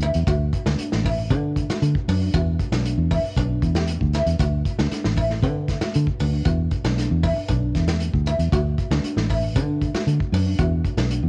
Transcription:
Already playing: fingered electric bass D2
0.00 guzheng E4, closed hi-hat
0.14 fingered electric bass E2, closed hi-hat
0.27 fingered electric bass D2, guzheng F#4, kick, closed hi-hat
0.53 kick, closed hi-hat
0.66 fingered electric bass D2, guzheng D4, snare
0.79 muted fingered electric bass stroke, closed hi-hat
0.92 fingered electric bass A1, snare
1.05 guzheng E4, kick, open hi-hat
1.30 fingered electric bass D3, guzheng D4, kick, closed hi-hat
1.56 kick, closed hi-hat
1.70 guzheng F#4, muted fingered electric bass stroke, snare, closed hi-hat
1.82 fingered electric bass D3, closed hi-hat
1.95 kick
2.08 fingered electric bass F#2, guzheng D4, open hi-hat
2.34 fingered electric bass E2, guzheng F#4, kick, closed hi-hat
2.59 kick, closed hi-hat
2.72 fingered electric bass B1, guzheng D4, snare, closed hi-hat
2.86 closed hi-hat
2.98 fingered electric bass E2
3.11 guzheng E4, kick, open hi-hat
3.24 muted fingered electric bass stroke
3.36 fingered electric bass B1, guzheng D4, kick, closed hi-hat
3.62 fingered electric bass E2, kick, closed hi-hat
3.75 guzheng G4, snare, closed hi-hat
3.87 closed hi-hat
4.01 fingered electric bass D2, kick
4.13 guzheng E4, snare, closed hi-hat
4.26 fingered electric bass E2, closed hi-hat
4.39 fingered electric bass D2, guzheng F#4, kick, closed hi-hat
4.65 kick, closed hi-hat
4.79 fingered electric bass D2, guzheng D4, snare
4.91 snare, closed hi-hat
5.04 fingered electric bass A1, snare
5.16 guzheng E4, kick, open hi-hat
5.30 snare
5.42 fingered electric bass D3, guzheng C4, kick, closed hi-hat
5.68 kick, snare, closed hi-hat
5.81 guzheng F#4, muted fingered electric bass stroke, snare, closed hi-hat
5.94 fingered electric bass D3, closed hi-hat
6.07 kick
6.20 fingered electric bass D2, guzheng D4, open hi-hat
6.45 fingered electric bass E2, guzheng F#4, kick, closed hi-hat
6.71 kick, closed hi-hat
6.84 fingered electric bass B1, guzheng D4, snare, closed hi-hat
6.98 snare, closed hi-hat
7.11 fingered electric bass E2
7.23 guzheng E4, kick, open hi-hat
7.37 muted fingered electric bass stroke
7.48 fingered electric bass B1, guzheng D4, kick, closed hi-hat
7.75 fingered electric bass E2, kick, snare, closed hi-hat
7.88 guzheng G4, snare, closed hi-hat
8.00 closed hi-hat
8.14 fingered electric bass D2, kick
8.26 guzheng E4, closed hi-hat
8.39 fingered electric bass E2, closed hi-hat
8.52 fingered electric bass D2, guzheng F#4, kick, closed hi-hat
8.78 kick, closed hi-hat
8.91 fingered electric bass D2, guzheng D4, snare
9.04 muted fingered electric bass stroke, closed hi-hat
9.16 fingered electric bass A1, snare
9.30 guzheng E4, kick, open hi-hat
9.56 fingered electric bass D3, guzheng D4, kick, closed hi-hat
9.81 kick, closed hi-hat
9.94 guzheng F#4, muted fingered electric bass stroke, snare, closed hi-hat
10.07 fingered electric bass D3, closed hi-hat
10.20 kick
10.32 fingered electric bass F#2, guzheng D4, open hi-hat
10.59 fingered electric bass E2, guzheng F#4, kick, closed hi-hat
10.85 kick, closed hi-hat
10.97 fingered electric bass B1, guzheng D4, snare, closed hi-hat
11.11 closed hi-hat
11.23 fingered electric bass E2

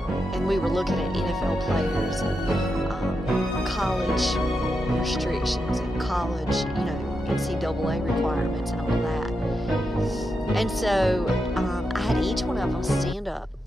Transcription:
Already playing: detuned saw bass A#1
0.08 tuba F#1, double bass section F#1, detuned saw bass F#1, cello section F#2, trombone section F#2 E3, synth pluck F#3, french horn section F#3 C#4, viola section A#3 C#4, violin section F#4 C#5 B5
0.34 tuba F#1, double bass section F#1, cello section F#2, synth pluck A#3, viola section C#4 E4
0.61 tuba F#1, double bass section F#1, cello section F#2, viola section C#4, synth pluck C#4
0.88 tuba F#1, double bass section F#1, cello section F#2, synth pluck F#3, viola section A#3 C#4, violin section A#5
1.14 tuba F#1, double bass section F#1, cello section F#2, viola section C#4 E4, synth pluck E4
1.41 tuba F#1, double bass section F#1, cello section F#2, synth pluck A#3, viola section C#4
1.68 tuba F#1, double bass section F#1, cello section F#2, synth pluck F#3, viola section A#3 C#4, violin section F#6
1.94 tuba F#1, double bass section F#1, cello section F#2, synth pluck A#3, viola section C#4 E4
2.21 tuba F#1, double bass section F#1, cello section F#2, viola section C#4, synth pluck C#4
2.48 tuba F#1, double bass section F#1, cello section F#2, synth pluck F#3, viola section A#3 C#4, violin section E6
2.74 tuba F#1, double bass section F#1, cello section F#2, viola section C#4 E4, synth pluck E4
3.01 tuba F#1, double bass section F#1, cello section F#2, synth pluck A#3, viola section C#4
3.28 tuba B1, detuned saw bass B1, double bass section B1, trombone section F#2 D#3, cello section B2, french horn section F#3 B3, viola section F#3 B3, synth pluck B3, violin section F#4 D#5 D#6
3.54 tuba B1, double bass section B1, cello section B2, viola section B3 D#4, synth pluck D#4
3.81 tuba B1, double bass section B1, cello section B2, viola section B3, synth pluck F#4
4.08 tuba B1, double bass section B1, cello section B2, viola section F#3 B3, synth pluck B3, violin section C#6
4.35 tuba B1, double bass section B1, cello section B2, viola section B3 D#4, synth pluck B4
4.61 tuba B1, double bass section B1, cello section B2, viola section B3, synth pluck D#4
4.88 tuba B1, double bass section B1, cello section B2, viola section F#3 B3, synth pluck B3, violin section B5
5.15 tuba B1, double bass section B1, cello section B2, viola section B3 D#4, synth pluck D#4
5.41 tuba B1, double bass section B1, cello section B2, viola section B3, synth pluck F#4
5.68 double bass section B1, tuba B1, cello section B2, viola section F#3 B3, synth pluck B3
5.95 double bass section B1, tuba B1, cello section B2, viola section B3 D#4, synth pluck B4
6.22 double bass section B1, tuba B1, cello section B2, viola section B3, synth pluck D#4
6.48 double bass section C#2, detuned saw bass C#2, tuba C#2, cello section C#2, trombone section G#2 F#3, synth pluck C#3, french horn section F#3 C#4, viola section C#4, violin section G#4 F#5
6.75 double bass section C#2, tuba C#2, cello section C#2, synth pluck F#3, viola section C#4, violin section F#4
7.28 tuba C#2, double bass section C#2, cello section C#2, synth pluck C#3, viola section C#4, violin section G#4
7.81 double bass section C#2, tuba C#2, cello section C#2, synth pluck F#3, violin section C#4, viola section C#4
8.08 detuned saw bass A#1, tuba A#1, double bass section A#1, trombone section A#2 F3, cello section A#2, synth pluck A#3, french horn section A#3, viola section C#4, violin section A#4 F5
8.35 tuba A#1, double bass section A#1, cello section A#2, viola section C#4, synth pluck C#4, violin section F4
8.88 tuba A#1, double bass section A#1, cello section A#2, synth pluck A#3, viola section C#4, violin section A#4
9.42 tuba A#1, double bass section A#1, cello section A#2, viola section C#4, synth pluck C#4, violin section C#4
9.68 tuba G#1, double bass section G#1, detuned saw bass G#1, cello section G#2, trombone section B2 G#3, synth pluck G#3, french horn section D#4, viola section D#4, violin section B4 A#5
9.95 double bass section G#1, tuba G#1, cello section G#2, synth pluck B3, viola section D#4, violin section A#4
10.48 tuba G#1, double bass section G#1, cello section G#2, synth pluck G#3, viola section D#4, violin section B4
11.02 double bass section G#1, tuba G#1, cello section G#2, synth pluck B3, viola section D#4, violin section G#4
11.28 double bass section B1, tuba B1, detuned saw bass B1, cello section B2, trombone section F#3, french horn section B3, synth pluck B3, viola section D#4, violin section B4 F#5
11.55 tuba B1, double bass section B1, cello section B2, viola section D#4, synth pluck D#4, violin section F#4
12.08 double bass section B1, tuba B1, cello section B2, synth pluck B3, viola section D#4, violin section B4
12.62 tuba B1, double bass section B1, cello section B2, viola section D#4, violin section D#4, synth pluck D#4
12.88 detuned saw bass C#2, double bass section C#2, tuba C#2, cello section C#3, trombone section C#3, synth pluck C#3, french horn section G#3, viola section C#4, violin section G#4 F#5

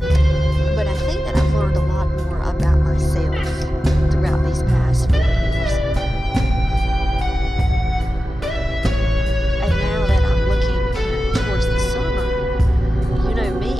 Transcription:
Already playing: lead electric guitar B4
0.10 fingered electric bass D2, tonewheel organ C#4 F4 G4 C5, kick, closed hi-hat
0.16 lead electric guitar C5
0.51 tonewheel organ C4 E4 F#4 C5, closed hi-hat
0.94 snare, closed hi-hat
1.35 fingered electric bass D2, snare, closed hi-hat
1.76 closed hi-hat
2.18 closed hi-hat
2.60 fingered electric bass D2, kick, closed hi-hat
3.01 closed hi-hat
3.43 snare, closed hi-hat
3.84 fingered electric bass D2, snare, closed hi-hat
4.26 closed hi-hat
4.67 fingered electric bass B1, closed hi-hat
5.09 fingered electric bass A1, tonewheel organ C#4 E4 G4 B4, kick, closed hi-hat
5.13 lead electric guitar E5
5.52 closed hi-hat
5.69 lead electric guitar D5
5.94 lead electric guitar G5, snare, closed hi-hat
6.34 fingered electric bass A1, snare, closed hi-hat
6.77 closed hi-hat
7.18 lead electric guitar F#5, closed hi-hat
7.59 fingered electric bass A1, kick, closed hi-hat
8.00 closed hi-hat
8.42 lead electric guitar E5, closed hi-hat
8.83 fingered electric bass A1, lead electric guitar C#5, snare, closed hi-hat
9.26 closed hi-hat
9.67 fingered electric bass E2, lead electric guitar B4, closed hi-hat
10.08 fingered electric bass A1, tonewheel organ C4 D4 G4 G#4, kick, closed hi-hat
10.51 tonewheel organ B3 C#4 F#4 G4, closed hi-hat
10.92 lead electric guitar A4, snare, closed hi-hat
11.33 fingered electric bass A1, snare, closed hi-hat
11.38 lead electric guitar B4
11.76 closed hi-hat
12.18 closed hi-hat
12.59 fingered electric bass A1, kick, closed hi-hat
13.02 closed hi-hat
13.44 closed hi-hat

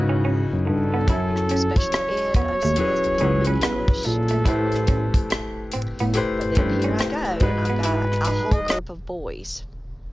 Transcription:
Already playing: tine electric piano G#2, grand piano C#3 C#4 D#4 E4 F#4 B4
0.09 clean electric guitar C#4
0.25 clean electric guitar C#4
0.53 tine electric piano F#2
0.67 tine electric piano G2, flugelhorn A4, muted clean electric guitar stroke
0.94 clean electric guitar B3
1.07 tine electric piano F#2, grand piano F#3 C#4 E4 A4 G#5, clean electric guitar E4, kick, closed hi-hat
1.36 cross-stick
1.49 clean electric guitar C#4, closed hi-hat
1.76 flugelhorn C#5, kick, closed hi-hat
1.92 muted clean electric guitar stroke, cross-stick, closed hi-hat
2.17 closed hi-hat
2.34 tine electric piano D#2, clean electric guitar B3, flugelhorn C#5, kick, closed hi-hat
2.62 tine electric piano D#2, clean electric guitar A3, closed hi-hat
2.76 grand piano F#3 C#4 E4 G#4 B4, muted clean electric guitar stroke, closed hi-hat
3.04 tine electric piano C#2, closed hi-hat
3.18 tine electric piano C#2, grand piano F#3 C#4 E4 G#4 B4, clean electric guitar C#4, closed hi-hat
3.45 clean electric guitar C#4, flugelhorn B4, closed hi-hat
3.61 clean electric guitar B3, cross-stick, closed hi-hat
3.88 kick
4.03 tine electric piano A#2, flugelhorn A4, muted clean electric guitar stroke, closed hi-hat
4.28 clean electric guitar A3, closed hi-hat
4.44 tine electric piano A2, grand piano A3 E4 G4 B4, clean electric guitar E4, kick, closed hi-hat
4.48 grand piano C5
4.72 cross-stick, closed hi-hat
4.87 clean electric guitar C#4, kick, closed hi-hat
5.14 kick, closed hi-hat
5.30 muted clean electric guitar stroke, cross-stick, closed hi-hat
5.72 tine electric piano A2, clean electric guitar C4, closed hi-hat
5.99 tine electric piano A2, clean electric guitar B3, closed hi-hat
6.14 grand piano A3 E4 G4 B4 C5, muted clean electric guitar stroke, closed hi-hat
6.41 tine electric piano G2, closed hi-hat
6.55 tine electric piano G2, grand piano A3 E4 G4 B4 C5, clean electric guitar C#4, kick, closed hi-hat
6.82 clean electric guitar C#4, closed hi-hat
6.99 clean electric guitar C4, cross-stick, closed hi-hat
7.25 closed hi-hat
7.40 tine electric piano G#2, grand piano G#3 D#4 F#4 G#4 B4, flugelhorn B4, muted clean electric guitar stroke, kick, closed hi-hat
7.65 closed hi-hat
7.70 clean electric guitar B3
7.83 clean electric guitar E4, closed hi-hat
8.12 cross-stick
8.25 clean electric guitar D#4, closed hi-hat
8.52 flugelhorn D#5, kick, closed hi-hat
8.68 muted clean electric guitar stroke, cross-stick, closed hi-hat

